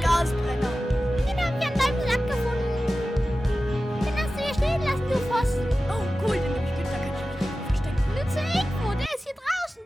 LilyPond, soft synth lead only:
\new Staff \with { instrumentName = "Soft synth lead" } { \time 4/4 \key b \major \tempo 4 = 106 gis'4 b'4 cis''4 b'4 | ais'2 gis'4. r8 | fis'4 b'4 cis''4 b'8 cis''8~ | cis''4. r2 r8 | }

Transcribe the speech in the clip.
Gasbrenner? Den habe ich an deinem Sack gefunden. Den hast du hier stehen lassen, du Pfosten. Oh, cool, den nehme ich mit. Da kann ich mich drin verstecken. Nur zur Info, der ist hier draußen.